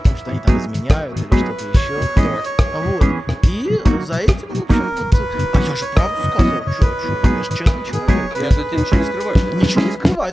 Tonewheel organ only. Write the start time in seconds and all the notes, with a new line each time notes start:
0.32 G#2 D#3
0.47 G#3 B3 F#4
0.74 G#2 D#3
1.16 G#2 D#3
1.31 G#3 B3 F#4
2.01 E2 B2
2.16 G#3 C#4 E4
2.86 E2 B2
3.01 G#3 C#4 E4
3.27 E2 B2
3.70 B2 F#3
3.85 A#3 B3 D#4
4.12 B2 F#3
4.54 B2 F#3
4.69 A#3 B3 D#4
5.39 F#2 C#3
5.54 F#3 B3 E4
6.24 F#2 C#3
6.39 F#3 B3 E4
6.67 F#2 C#3
7.09 G#2 D#3
7.23 G#3 B3 F#4
7.50 G#2 D#3
7.93 G#2 D#3
8.08 G#3 B3 F#4
8.77 E2 B2
8.92 G#3 C#4 E4
9.61 E2 B2
9.77 G#3 C#4 E4
10.04 E2 B2